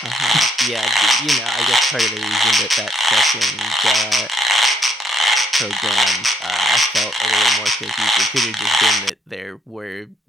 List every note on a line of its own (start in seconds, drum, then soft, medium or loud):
0.06 long guiro medium
0.40 short guiro medium
0.58 short guiro medium
0.75 long guiro medium
1.11 short guiro medium
1.29 short guiro medium
1.46 long guiro medium
1.81 short guiro medium
1.99 short guiro medium
2.17 long guiro medium
2.53 short guiro medium
2.70 short guiro medium
2.88 long guiro medium
3.23 short guiro medium
3.41 short guiro medium
3.59 long guiro medium
3.94 short guiro medium
4.12 short guiro medium
4.30 long guiro medium
4.64 short guiro medium
4.82 short guiro medium
5.00 long guiro medium
5.36 short guiro medium
5.53 short guiro medium
5.71 long guiro medium
6.06 short guiro medium
6.24 short guiro medium
6.42 long guiro medium
6.77 short guiro medium
6.95 short guiro medium
7.12 long guiro medium
7.48 short guiro medium
7.66 short guiro medium
7.83 long guiro medium
8.18 short guiro medium
8.36 short guiro medium
8.54 long guiro medium
8.89 short guiro medium